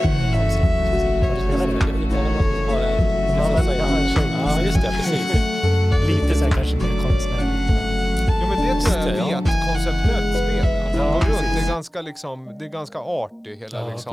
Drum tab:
SH |xxx-x-x-x-x-x-x-|xxx-x-x-x-x-x-x-|xxx-x-x-x-x-x-x-|xxx-x-x-x-x-x-x-|
CP |------------x---|------------x---|------------x---|------------x---|
BD |o---o---o---o---|o---o---o---o---|o---o---o---o---|o---o---o---o---|

SH |xxx-x-x-x-x-x-x-|
CP |------------x---|
BD |o---o---o---o---|